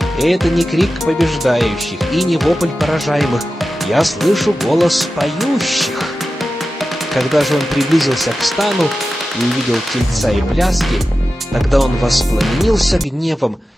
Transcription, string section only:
Already playing: D#3 A#3 G4
0.41 G#3 F4
2.01 C#3 G#3
3.61 D#3
5.21 D#3 A#3 G4
6.81 G#3 F4
8.41 C#3
9.21 D#3 F3
10.01 C3 F3 F4

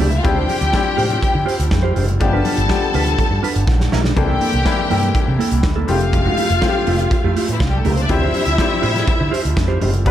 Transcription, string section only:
0.08 E4 E5
0.17 F4 F5
0.25 G4 G5
2.21 A4 A5
4.17 G4 G5
5.89 F4 F5
7.52 E3 E4
7.60 F3 F4
7.69 G3 G4
7.78 A3 A4
7.85 A#3 A#4
7.93 C4 C5
8.01 D4 D5
8.10 E4 E5
10.07 D4 D5

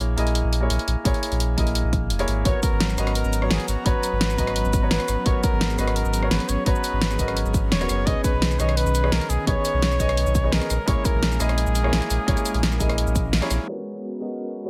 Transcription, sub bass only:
Already playing: A#1
0.17 A#1
0.44 A#1
0.70 A#1
0.87 A#1
1.05 A#1
1.31 A#1
1.58 A#1
1.84 A#1
2.10 E1
2.28 G#1
2.46 G#1
2.72 G#1
2.98 G#1
3.24 G#1
3.51 G#1
3.68 G#1
3.86 G#1
4.12 G#1
4.38 G#1
4.65 G#1
4.91 G#1
5.08 G#1
5.26 G#1
5.52 G#1
5.78 G#1
6.05 G#1
6.31 G#1
6.49 G#1
6.66 G#1
6.93 G#1
7.19 G#1
7.45 G#1
7.72 D#1
7.89 F#1
8.07 B1
8.33 B1
8.59 B1
8.86 B1
9.12 B1
9.29 B1
9.47 B1
9.74 B1
10.00 B1
10.27 B1
10.52 B1
10.70 A#1
10.88 A#1
11.14 A#1
11.40 A#1
11.67 A#1
11.93 A#1
12.10 A#1
12.28 A#1
12.54 A#1
12.80 A#1
13.07 A#1
13.33 A#1
13.50 A#1

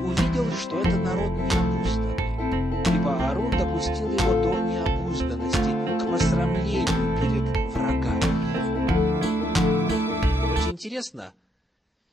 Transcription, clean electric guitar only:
Already playing: G3 C4 E4
0.18 C4
0.52 G3
0.85 C4 A4
1.18 E4
1.52 A4
1.85 C4
2.19 A4
2.53 C4
2.86 E4
3.20 C4
3.53 C4 A4
3.86 F4
4.19 A4
4.52 C4
4.86 A4
5.20 C4
5.54 F4
5.87 C4
6.20 C4 A4
6.55 E4
6.88 A4
7.21 C4
7.55 A4
7.88 C4
8.21 D4
8.42 E4
8.54 C4
8.88 F3
9.21 E4
9.55 A3
9.89 E4
10.23 A3
10.56 A4

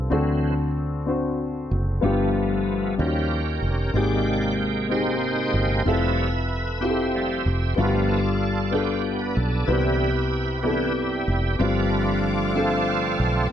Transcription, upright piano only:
Already playing: G2 C4 D4 F4 G4 A4
0.10 D3 C4 D4 F#4 A4
1.06 C4 D4 F#4 C5
2.01 G2 B3 D4 F4 G4
2.98 D#3 C#4 D#4 F4 F#4
3.08 G4
3.94 G#2 C4 D#4 G4 G#4
4.89 C4 D#4 G4 G#4
5.85 C4 E4 F4 A4
6.81 C4 E4 F4 G4
6.90 A4
7.76 G2 B3 D4 F4 F#4
7.86 G4
8.71 B3 D4 F4 A4
9.68 C3 B3 C4 E4 G4
10.63 B3 C4 E4 A4
11.59 G2 C4 D4 F4 G4
12.54 C4 D4 F4 A4

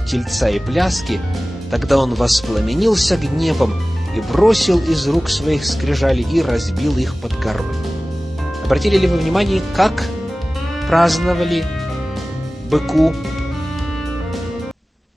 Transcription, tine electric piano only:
0.00 F5
0.12 G5
0.25 A5
0.39 C5
0.52 D#5
0.68 G5
0.81 A#3 C4 D4 F4 A4 A5
0.96 A#5
1.08 A#3 C4 D4 F4 A4 G5
1.23 F#5
1.36 F5
1.80 E5
1.92 D5
2.06 F4
2.17 A4
2.34 C5
2.47 D5
2.61 F5
2.97 B3 C4 E4 G4 A4
3.14 G5
3.25 B3 C4 E4 G4 A4 A5
3.42 B5
3.53 C6
3.69 D6
3.80 B5
3.96 A5
4.06 C4 D4 D#4 F#4 G#4 A#5
4.22 F#5
4.35 D#5
4.52 C5
4.64 D5
4.76 D#5
4.87 C5
5.01 B4
5.14 A#3 D4 F4 G4 A4 A#4
5.29 F4
5.43 A#3 D4 F4 G4 A4
5.70 E5
6.23 G#3 D4 E4 F4 B4
6.50 F5
7.30 A3 C4 D#4 G4 C5
7.57 A3 C4 D#4 G4 C5
8.38 A3 D4 E4 F#4 C5
8.65 A5
8.80 F#5
8.93 D5
9.47 A#3 C4 D4 F4 A4
9.73 A#3 C4 D4 F4 A4
11.63 A#3 C4 D4 D#4 G4
11.89 A#3 C4 D4 D#4 G4
12.71 F#3 B3 C#4 D#4 A4
13.80 F3 A#3 C4 D4 A4
14.06 F3 A#3 C4 D4 A4

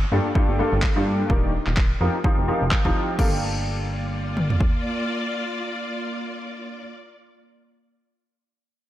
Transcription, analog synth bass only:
0.12 G2
0.49 G1
0.72 G1
0.96 G2
1.30 D#1
1.67 D#1
2.01 F2
2.38 F1
2.61 F1
2.85 D#1
3.19 G1

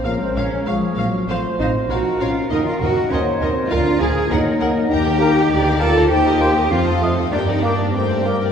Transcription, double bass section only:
0.04 A#1
0.36 A#1
0.67 A#1
0.97 A#1
1.28 A1
1.59 A1
1.89 A#1
2.20 A#1
2.51 D#2
2.80 D#2
3.11 D#2
3.41 D#2
3.72 D2
4.01 D2
4.31 D#2
4.61 D#2
4.91 D#2
5.51 D2
6.10 D#2
6.71 F2
7.33 G2

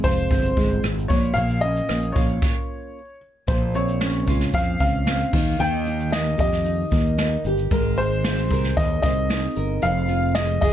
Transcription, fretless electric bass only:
0.04 F1
0.31 G1
0.57 G1
0.84 G#1
1.10 A#1
1.37 A#1
1.90 A#1
2.16 A#1
3.48 A#1
4.28 C#2
4.54 F2
4.80 C#2
5.33 D#2
5.60 D#2
6.39 F2
6.92 D#2
7.45 G1
7.71 G#1
8.50 C2
8.77 D#2
9.04 C2
9.57 G1
9.83 F1
10.62 F1

